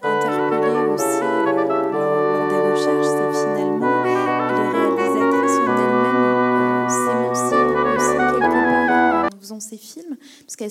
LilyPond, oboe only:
\new Staff \with { instrumentName = "Oboe" } { \time 4/4 \key d \major \tempo 4 = 129 b'8 a'16 b'16 a'16 cis''16 d''8 a'8 b'8 cis''16 d''16 e''8 | d''2.~ d''8 r8 | b'8 fis'16 g'16 fis'16 a'16 b'8 e'8 fis'8 ais'16 b'16 cis''8 | b'2.~ b'8 r8 |
\key b \dorian d''8 b'16 cis''16 b'16 d''16 fis''8 gis''16 a''16 gis''8 fis''8 e''16 d''16 | }